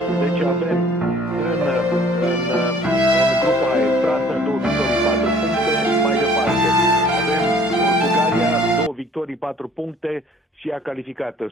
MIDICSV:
0, 0, Header, 1, 4, 480
1, 0, Start_track
1, 0, Tempo, 608519
1, 797, Time_signature, 3, 2, 24, 8
1, 5110, Tempo, 619835
1, 6958, End_track
2, 0, Start_track
2, 0, Title_t, "Violin section"
2, 0, Program_c, 0, 48
2, 0, Note_on_c, 0, 72, 64
2, 559, Note_off_c, 0, 72, 0
2, 1032, Note_on_c, 0, 72, 77
2, 1723, Note_off_c, 0, 72, 0
2, 1745, Note_on_c, 0, 74, 72
2, 2235, Note_off_c, 0, 74, 0
2, 2245, Note_on_c, 0, 76, 102
2, 2709, Note_off_c, 0, 76, 0
2, 2717, Note_on_c, 0, 72, 80
2, 3421, Note_off_c, 0, 72, 0
2, 3656, Note_on_c, 0, 74, 97
2, 4114, Note_off_c, 0, 74, 0
2, 4149, Note_on_c, 0, 76, 88
2, 4383, Note_on_c, 0, 79, 102
2, 4384, Note_off_c, 0, 76, 0
2, 4625, Note_off_c, 0, 79, 0
2, 4629, Note_on_c, 0, 77, 87
2, 4865, Note_on_c, 0, 79, 96
2, 4869, Note_off_c, 0, 77, 0
2, 5108, Note_off_c, 0, 79, 0
2, 5111, Note_on_c, 0, 81, 106
2, 5579, Note_off_c, 0, 81, 0
2, 5583, Note_on_c, 0, 79, 91
2, 5820, Note_off_c, 0, 79, 0
2, 5832, Note_on_c, 0, 77, 90
2, 6065, Note_on_c, 0, 79, 97
2, 6069, Note_off_c, 0, 77, 0
2, 6304, Note_off_c, 0, 79, 0
2, 6308, Note_on_c, 0, 81, 91
2, 6545, Note_off_c, 0, 81, 0
2, 6548, Note_on_c, 0, 77, 97
2, 6958, Note_off_c, 0, 77, 0
2, 6958, End_track
3, 0, Start_track
3, 0, Title_t, "String section"
3, 0, Program_c, 1, 48
3, 0, Note_on_c, 1, 53, 44
3, 0, Note_on_c, 1, 69, 47
3, 0, Note_on_c, 1, 77, 47
3, 765, Note_off_c, 1, 69, 0
3, 795, Note_on_c, 1, 70, 50
3, 795, Note_on_c, 1, 74, 49
3, 796, Note_off_c, 1, 77, 0
3, 2205, Note_off_c, 1, 53, 0
3, 2239, Note_off_c, 1, 74, 0
3, 2240, Note_off_c, 1, 70, 0
3, 2241, Note_on_c, 1, 76, 64
3, 2242, Note_on_c, 1, 55, 58
3, 2244, Note_on_c, 1, 67, 59
3, 3657, Note_on_c, 1, 65, 65
3, 3662, Note_on_c, 1, 69, 63
3, 3664, Note_off_c, 1, 76, 0
3, 3665, Note_off_c, 1, 67, 0
3, 5110, Note_off_c, 1, 55, 0
3, 5114, Note_on_c, 1, 53, 69
3, 6540, Note_off_c, 1, 65, 0
3, 6543, Note_off_c, 1, 69, 0
3, 6547, Note_on_c, 1, 74, 61
3, 6548, Note_on_c, 1, 70, 62
3, 6958, Note_off_c, 1, 53, 0
3, 6958, Note_off_c, 1, 70, 0
3, 6958, Note_off_c, 1, 74, 0
3, 6958, End_track
4, 0, Start_track
4, 0, Title_t, "Upright piano"
4, 0, Program_c, 2, 0
4, 0, Control_c, 2, 64, 127
4, 0, Note_on_c, 2, 36, 51
4, 0, Note_on_c, 2, 65, 41
4, 0, Note_on_c, 2, 69, 46
4, 65, Note_on_c, 2, 53, 43
4, 218, Note_off_c, 2, 69, 0
4, 312, Note_off_c, 2, 65, 0
4, 312, Note_on_c, 2, 65, 47
4, 457, Note_off_c, 2, 53, 0
4, 557, Note_on_c, 2, 53, 48
4, 699, Note_off_c, 2, 65, 0
4, 764, Note_off_c, 2, 36, 0
4, 796, Note_on_c, 2, 34, 59
4, 797, Note_off_c, 2, 53, 0
4, 813, Control_c, 2, 64, 0
4, 919, Control_c, 2, 64, 127
4, 1034, Note_on_c, 2, 65, 43
4, 1269, Note_on_c, 2, 74, 50
4, 1418, Note_off_c, 2, 65, 0
4, 1511, Note_on_c, 2, 53, 45
4, 1657, Note_off_c, 2, 74, 0
4, 1751, Note_on_c, 2, 65, 51
4, 1899, Note_off_c, 2, 53, 0
4, 1997, Note_on_c, 2, 53, 51
4, 2141, Note_off_c, 2, 65, 0
4, 2208, Note_off_c, 2, 34, 0
4, 2240, Note_off_c, 2, 53, 0
4, 2243, Note_on_c, 2, 36, 67
4, 2257, Control_c, 2, 64, 0
4, 2367, Control_c, 2, 64, 127
4, 2480, Note_on_c, 2, 64, 48
4, 2723, Note_on_c, 2, 76, 56
4, 2857, Note_off_c, 2, 64, 0
4, 2946, Note_on_c, 2, 60, 52
4, 3093, Note_off_c, 2, 76, 0
4, 3184, Note_on_c, 2, 64, 59
4, 3323, Note_off_c, 2, 60, 0
4, 3426, Note_on_c, 2, 60, 56
4, 3566, Note_off_c, 2, 64, 0
4, 3633, Note_off_c, 2, 36, 0
4, 3663, Note_on_c, 2, 38, 72
4, 3666, Note_off_c, 2, 60, 0
4, 3678, Control_c, 2, 64, 0
4, 3822, Control_c, 2, 64, 127
4, 3907, Note_on_c, 2, 65, 55
4, 4149, Note_on_c, 2, 76, 63
4, 4292, Note_off_c, 2, 65, 0
4, 4387, Note_on_c, 2, 57, 50
4, 4532, Note_off_c, 2, 76, 0
4, 4625, Note_on_c, 2, 65, 62
4, 4771, Note_off_c, 2, 57, 0
4, 4863, Note_on_c, 2, 57, 57
4, 5011, Note_off_c, 2, 65, 0
4, 5078, Note_off_c, 2, 38, 0
4, 5101, Note_on_c, 2, 36, 75
4, 5107, Note_off_c, 2, 57, 0
4, 5123, Control_c, 2, 64, 0
4, 5263, Control_c, 2, 64, 127
4, 5344, Note_on_c, 2, 65, 53
4, 5582, Note_on_c, 2, 77, 60
4, 5729, Note_off_c, 2, 65, 0
4, 5820, Note_on_c, 2, 57, 53
4, 5968, Note_off_c, 2, 77, 0
4, 6057, Note_on_c, 2, 65, 58
4, 6206, Note_off_c, 2, 57, 0
4, 6297, Note_on_c, 2, 57, 50
4, 6443, Note_off_c, 2, 65, 0
4, 6508, Note_off_c, 2, 36, 0
4, 6533, Note_on_c, 2, 34, 68
4, 6540, Note_off_c, 2, 57, 0
4, 6559, Control_c, 2, 64, 0
4, 6666, Control_c, 2, 64, 127
4, 6776, Note_on_c, 2, 65, 50
4, 6958, Note_off_c, 2, 34, 0
4, 6958, Note_off_c, 2, 65, 0
4, 6958, End_track
0, 0, End_of_file